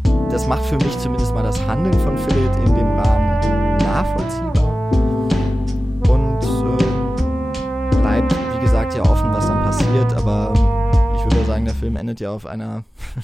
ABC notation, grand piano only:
X:1
M:4/4
L:1/8
Q:"Swing 16ths" 1/4=80
K:Am
V:1 name="Grand piano"
[C,E,B,D] z4 [^D,^G,_B,F] z [=D,=G,A,E] | z [D,G,A,E] z3 [C,A,B,G]3 | z [B,,C,A,B,G]3 z [C,A,B,D] z2 | z [^D,G,B,F] z6 |]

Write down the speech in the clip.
das macht für mich zumindest mal das Handeln von Philip in dem Rahmen nachvollziehbar. Und ähm, bleibt, wie gesagt, ja offen, was dann passiert, aber ich würde mal sagen, der Film endet ja auf einer,